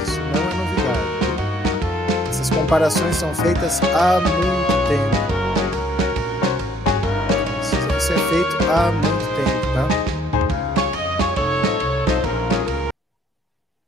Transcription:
0.07 D#2 D#3 A#3 D#4 F#4, kick, ride
0.34 D#4 F#4 A#4, snare, ride
0.51 F2 A#4, ride
0.77 F#2 D#4 F#4 A4 C5, kick, snare, ride
0.87 D#4 F#4 A#4
0.94 D#2, kick, ride
1.20 D2 D#4 F#4 C5, snare, ride
1.29 F4
1.38 G2 A#3 D#4 F#4, ride
1.64 F#2 D#4 F#4 A#4, kick, snare, ride
1.73 A#4
1.81 F2 C4 F4 A4, kick, ride
2.08 C4 F4 A4, snare, ride
2.25 C2, ride
2.51 C4 F4 A4, kick, snare, ride
2.68 G#1 G#2 C4 D#4 G#4, kick, ride
2.95 F#1 G#3 C4 D#4 F#4 C5, snare, ride
3.12 D#2, kick, snare
3.38 D2 G#3 C4 D#4 F#4 D#5, mid tom
3.47 floor tom
3.55 C#2 C#3, kick, crash
3.82 F4 G#4 C#5, snare, ride
3.99 F2 D#5, ride
4.25 D#2 F4 G#4 C#5, kick, snare, ride
4.42 C#2 C#3 F4 G#4 C#5, kick, ride
4.69 B1 B3 C#4 F4 G#4 C#5, snare, ride
4.86 G#1, ride
5.12 B3 C#4 F4 G#4 B4 D#5, kick, snare, ride
5.29 F#1 C#4 F#4 A#4, kick, ride
5.55 C#4 F#4 G#4 A#4, snare, ride
5.72 C#2 C#4 F#4 A#4, ride
5.99 C#4 F#4 A#4, kick, snare, ride
6.16 A#1, kick, ride
6.42 C2 C#4 F#4 C5, snare, ride
6.59 A1, ride
6.86 G#1 C#4 F#4 G#4, kick, snare, ride
7.03 G1 G2 C#4 D#4 A#4, kick, ride
7.29 A#3 C#4 D#4 G4 C#5, snare, ride
7.46 A#1 C#5, ride
7.72 C2 A#3 C#4 D#4 G4 D#5, kick, snare, ride
7.89 C#2 A#4 C#5, kick, ride
8.15 C#2 A#3 C#4 D#4 G4 A#4, snare, ride
8.33 D#2, ride
8.60 A#3 C#4 D#4 G4 C5, kick, snare, ride
8.76 G#1 G#2 D#4 A#4, kick, ride
9.03 D#4 G#4 C5, snare, ride
9.19 A#1, ride
9.46 D#4 G#4 D#5, kick, snare, ride
9.63 C2, kick, ride
9.90 D#2 D#4 G#4 D#5, snare, ride
10.06 D#2, kick, snare
10.33 D2 D#4 G#4 C5, mid tom
10.41 floor tom
10.50 C#2 C#3, kick, ride
10.76 F4 G#4 C#5, snare, ride
10.93 F2 D#5, ride
11.19 F4 G#4 C#5, kick, snare, ride
11.36 F1 A4 C#5, kick, ride
11.63 A1 C4 D#4 F4 A4 D#5, snare, ride
11.80 C2, ride
12.07 B1 C4 D#4 F4 A4 C5 D#5, kick, snare, ride
12.24 A#1 A#2 C#4 F4 A#4, kick, ride
12.50 C#4 F4 G#4 A#4, snare, ride
12.67 C#2 C#4 F4 A#4, ride

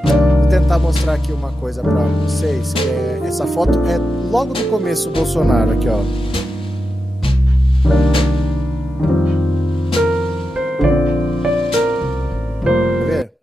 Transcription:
0.04 C2 D#3 G3 A#3, brush sweep, snare
0.09 D4 D5
0.95 snare, hi-hat pedal
1.83 F2 D#3 G3 A3, brush sweep
1.87 D4
2.75 A4, snare, hi-hat pedal
2.96 G4
3.21 F4
3.43 D#4
3.64 A#1 F3 A3 C4, brush sweep
3.68 D4
4.55 A4, snare, hi-hat pedal
4.83 G4
5.14 F#1 F4, snare
5.37 F3 A#3
5.43 G1 B3, brush sweep
5.48 D#4
6.33 G2, snare, hi-hat pedal
7.22 C2, brush sweep, snare
7.85 D#3 G3 A#3
7.91 D4
8.13 snare, hi-hat pedal
9.00 F2 D#3 G3, brush sweep
9.07 F3 C4
9.92 snare, hi-hat pedal
9.96 A#4
10.54 C5, muted upright bass stroke
10.79 A#1 D3 F3, brush sweep
10.84 D5
10.90 C4
11.45 D5
11.72 A#4, snare, hi-hat pedal
12.01 C2
12.31 A1
12.62 F1 F3 G3, brush sweep
12.66 A#3 C5

